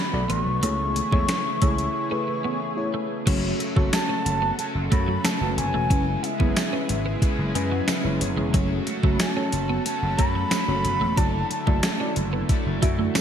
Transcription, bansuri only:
0.00 0.31 B5 medium
0.30 2.94 C#6 medium
3.93 4.55 A5 loud
4.59 4.66 A5 loud
4.92 5.26 B5 loud
5.25 5.59 A5 loud
5.58 6.25 G#5 loud
6.24 7.55 E5 medium
9.13 9.22 B5 medium
9.20 9.32 G#5 loud
9.32 9.86 A5 loud
9.86 10.20 A5 loud
10.19 11.19 B5 loud
11.18 11.50 A5 loud
11.51 12.13 A5 medium

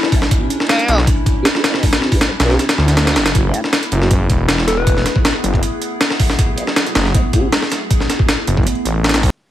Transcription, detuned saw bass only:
0.88 1.05 B1 loud
2.40 2.57 B1 loud
2.78 3.17 D2 loud
3.16 3.33 F#1 medium
3.35 3.52 F#1 loud
3.92 4.09 F#1 loud
4.11 4.28 F#1 loud
4.30 5.04 E1 medium
5.44 5.61 F#1 loud
6.96 7.13 F#1 loud
8.47 8.65 F#1 loud
8.85 9.25 A1 loud
9.23 9.30 C#2 medium

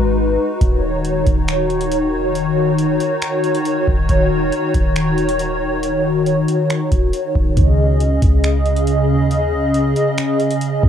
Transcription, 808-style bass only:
0.00 0.38 G#1 loud
0.61 1.24 D#1 loud
1.26 2.15 D#1 loud
2.13 2.58 F1 loud
2.57 2.98 D#1 medium
3.88 4.08 D#1 loud
4.09 4.51 D#1 loud
4.74 6.44 D#1 loud
6.92 7.13 D#1 loud
7.35 7.56 C#1 loud
7.57 8.20 C#2 loud
8.22 9.11 C#2 loud
9.09 9.54 D#2 loud
9.53 9.94 C#2 loud
10.83 10.88 C#2 loud

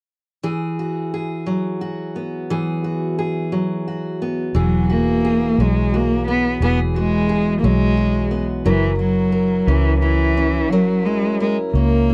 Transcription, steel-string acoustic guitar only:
0.43 2.50 E3 medium
0.43 1.13 G#4 soft
0.79 1.81 F#4 soft
1.14 2.51 G#4 soft
1.47 3.52 F#3 soft
1.81 2.84 F#4 soft
2.16 4.21 B3 soft
2.50 4.54 E3 medium
2.50 3.18 G#4 medium
2.84 3.87 F#4 soft
3.19 4.55 G#4 soft
3.52 5.28 F#3 soft
3.88 4.89 F#4 soft
4.22 6.28 B3 soft
4.55 6.62 E3 medium
4.55 5.23 G#4 medium
4.90 5.93 F#4 soft
5.25 6.61 G#4 medium
5.60 7.64 F#3 soft
5.94 6.96 F#4 soft
6.28 8.30 B3 soft
6.62 8.69 E3 medium
6.62 7.28 G#4 medium
6.96 7.97 F#4 soft
7.29 8.66 G#4 medium
7.64 8.65 F#3 medium
7.97 8.99 F#4 soft
8.31 8.73 B3 soft
8.66 10.71 F#3 medium
8.66 9.31 A#4 medium
8.99 10.01 E4 soft
9.32 10.70 A#4 medium
9.68 10.37 C#4 medium
10.02 11.05 E4 soft
10.37 11.75 C#4 soft
10.72 12.13 F#3 medium
10.72 11.39 A#4 medium
11.06 12.08 E4 soft
11.40 12.13 A#4 medium
11.75 12.13 C#4 soft
12.10 12.13 E4 soft

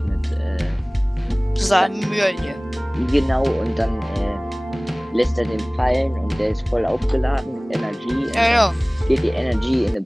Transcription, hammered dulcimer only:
0.00 1.80 F4 medium
0.00 1.22 G4 medium
0.00 0.65 A4 medium
1.32 2.82 A4 loud
2.03 2.39 C5 loud
2.39 5.03 C5 loud
2.76 3.54 A#4 medium
3.48 6.40 A4 medium
3.83 6.97 G4 medium
4.19 7.55 F4 medium
7.03 9.00 A4 medium
7.75 8.09 C5 loud
8.09 9.94 C5 loud
9.01 9.59 A4 medium
9.53 9.63 A#4 medium
9.88 9.94 A4 medium

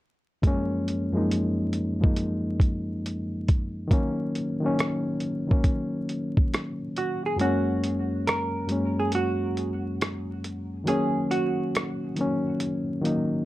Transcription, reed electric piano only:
0.42 0.89 F#2 medium
0.42 0.90 F3 medium
0.42 0.90 G#3 medium
0.46 0.91 A#3 medium
0.46 0.91 C#4 loud
1.12 1.69 F#2 medium
1.12 1.70 F3 medium
1.12 1.70 G#3 medium
1.12 1.71 A#3 medium
1.17 1.72 D#4 medium
2.00 3.19 F#2 medium
2.00 3.20 F3 medium
2.00 3.21 G#3 medium
2.00 3.21 A#3 medium
2.05 3.22 D#4 medium
3.88 4.36 D#3 loud
3.88 4.36 F#3 medium
3.88 4.37 A#3 loud
3.93 4.38 C#4 loud
4.60 5.17 D#3 medium
4.60 5.18 F#3 medium
4.60 5.19 A#3 medium
4.66 5.20 C#4 medium
5.47 6.67 D#3 medium
5.47 6.68 F#3 medium
5.47 6.69 A#3 medium
5.53 6.70 C#4 medium
7.36 8.30 F#2 medium
7.36 8.30 F#3 medium
7.36 8.31 G#3 medium
7.36 8.32 A#3 medium
7.41 8.32 C#4 loud
8.67 9.92 F#2 medium
8.67 9.93 F#3 medium
8.67 9.94 G#3 medium
8.67 9.94 A#3 medium
8.72 9.95 C#4 medium
10.84 11.78 D#3 medium
10.84 11.79 F#3 medium
10.84 11.79 A#3 medium
10.89 11.80 C#4 loud
12.15 12.82 D#3 medium
12.15 12.83 F#3 medium
12.15 12.84 A#3 medium
12.21 12.85 C#4 medium
13.01 13.45 D#3 medium
13.01 13.45 F#3 medium
13.01 13.45 A#3 medium
13.06 13.45 D#4 medium

